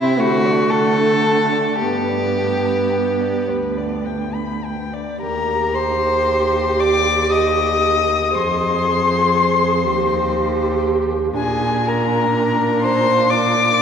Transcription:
0.00 0.21 C4 medium
0.00 0.21 E4 medium
0.00 0.18 E5 medium
0.19 1.52 D3 medium
0.19 1.82 A3 medium
0.19 0.72 F#4 medium
0.19 0.46 C5 medium
0.45 0.72 D5 medium
0.70 1.80 A4 medium
0.70 0.99 F#5 medium
0.97 1.25 A5 medium
1.24 1.54 F#5 medium
1.52 1.80 D5 medium
1.80 3.20 G2 medium
1.80 4.33 B3 medium
1.80 3.45 G4 medium
1.80 2.10 B4 medium
2.09 2.39 D5 soft
2.37 2.68 G5 soft
2.66 2.94 B5 soft
2.92 3.22 G5 soft
3.21 3.52 D5 soft
3.49 4.92 D2 medium
3.49 3.79 B4 medium
3.77 4.07 D5 soft
4.06 4.36 G5 soft
4.34 4.66 B5 soft
4.64 4.95 G5 soft
4.93 5.21 D5 soft
5.20 8.36 D#2 medium
5.20 8.30 G4 medium
5.20 5.76 A#4 medium
5.20 5.77 A#5 medium
5.75 6.81 C5 medium
5.75 6.82 C6 medium
6.79 7.33 D5 medium
6.79 7.31 D6 loud
7.31 8.33 D#5 medium
7.31 8.36 D#6 loud
8.34 9.87 F2 medium
8.34 9.82 G#4 medium
8.34 10.82 C5 medium
8.34 10.86 C6 medium
9.85 11.36 D#2 medium
9.85 11.33 G4 medium
11.35 13.81 A#2 medium
11.35 13.81 D4 medium
11.35 11.89 G#4 medium
11.35 11.89 G#5 medium
11.87 12.85 A#4 medium
11.87 12.81 A#5 medium
12.82 13.32 C5 medium
12.82 13.32 C6 loud
13.30 13.81 D5 medium
13.30 13.81 D6 loud

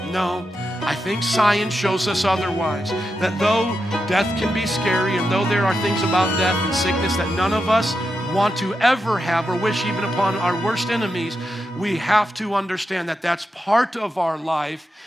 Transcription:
0.00 0.33 F#2 medium
0.00 0.09 C#5 medium
0.00 0.26 D#5 medium
0.28 0.36 D#5 medium
0.54 0.99 B2 medium
0.54 0.79 F#5 loud
0.81 0.93 D#4 medium
0.81 0.94 D#5 medium
0.81 0.89 B5 medium
1.07 1.51 A#2 medium
1.07 1.58 C#6 loud
1.32 1.45 F#4 medium
1.32 1.44 E5 medium
1.58 2.02 B2 medium
1.58 1.66 D#6 loud
1.85 1.97 F#4 medium
1.85 1.97 D#5 medium
1.85 1.93 B5 medium
2.09 2.54 F#2 medium
2.09 2.17 G#5 loud
2.36 2.49 F#4 medium
2.36 2.48 D#5 medium
2.36 2.62 F#5 medium
2.63 3.06 G#2 medium
2.63 2.71 D#5 loud
2.88 3.01 F#4 medium
2.88 3.00 B4 medium
2.88 3.18 G#5 medium
3.15 3.58 G2 medium
3.15 3.41 A#5 loud
3.39 3.53 D#4 medium
3.39 3.52 C#5 medium
3.39 3.66 C#6 loud
3.66 4.09 G#2 loud
3.66 3.76 B5 loud
3.91 4.04 D#4 medium
3.91 4.03 B4 medium
3.91 4.01 G#5 loud
4.18 4.60 D#2 loud
4.18 4.45 E5 loud
4.41 4.55 D#4 medium
4.41 4.54 B4 medium
4.41 4.70 D#5 loud
4.68 5.21 B2 medium
4.68 5.16 D#4 medium
4.68 5.20 B4 loud
4.68 4.92 G#5 loud
4.93 5.01 B5 loud
5.18 5.72 A#2 loud
5.18 5.47 C#4 loud
5.18 5.70 F#4 medium
5.18 5.26 C#6 loud
5.44 5.70 D#4 medium
5.44 5.52 A#5 loud
5.69 6.23 G#2 loud
5.69 6.23 E4 loud
5.69 6.19 G#4 loud
5.69 5.97 B5 loud
5.96 6.20 E6 loud
6.20 6.70 F#2 loud
6.20 6.73 D#4 loud
6.20 6.47 A#4 medium
6.20 6.49 F#6 loud
6.45 6.70 B4 medium
6.45 6.71 C#6 loud
6.68 7.26 E2 loud
6.68 7.23 C#4 medium
6.68 6.97 C#5 loud
6.68 6.97 G#5 loud
6.96 7.24 B4 medium
6.96 7.24 C#6 loud
7.23 7.82 F#2 medium
7.23 7.82 C#4 medium
7.23 7.80 A#4 medium
7.23 7.54 D#6 loud
7.53 7.80 C#6 loud
7.81 8.78 B2 medium
7.81 8.78 D#4 medium
7.81 8.76 B4 medium
7.81 8.69 B5 loud
9.02 11.98 B2 medium
9.02 11.99 D#4 medium
9.02 11.99 B4 medium
9.02 12.00 B5 loud

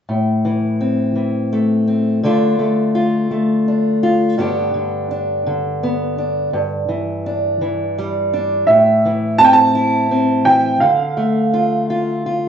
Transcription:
0.09 2.24 A2 medium
0.45 1.14 E3 soft
0.81 1.86 C4 soft
1.16 2.19 E3 soft
1.53 2.20 A3 soft
1.88 2.19 C4 soft
2.23 4.37 D3 medium
2.23 2.58 A3 soft
2.23 3.68 D4 soft
2.23 2.94 F4 medium
2.59 3.30 A3 soft
2.95 4.02 F4 medium
3.31 4.34 A3 soft
3.68 4.39 D4 soft
4.03 4.35 F4 medium
4.38 6.49 G2 medium
4.38 4.73 D3 soft
4.38 5.82 B3 soft
4.38 5.10 D4 soft
4.38 6.50 G4 medium
4.74 5.45 D3 soft
5.11 6.17 D4 soft
5.46 6.88 D3 soft
5.83 6.50 B3 soft
6.18 6.50 D4 soft
6.53 8.63 G2 medium
6.89 7.60 E3 soft
7.26 8.32 D4 soft
7.61 8.64 E3 soft
7.98 8.69 G3 soft
8.33 8.64 D4 soft
8.67 10.82 A2 medium
8.67 9.41 E5 medium
9.05 10.45 E3 soft
9.38 10.10 C4 soft
9.38 9.46 A5 loud
9.45 9.52 G5 medium
9.53 10.49 A5 medium
9.75 10.82 E4 soft
10.11 10.78 C4 soft
10.45 10.78 E3 soft
10.45 10.82 G5 medium
10.80 12.48 D3 medium
10.80 12.20 F5 medium
11.17 12.48 A3 medium
11.54 11.89 F4 medium
11.90 12.25 F4 medium
12.26 12.48 F4 soft

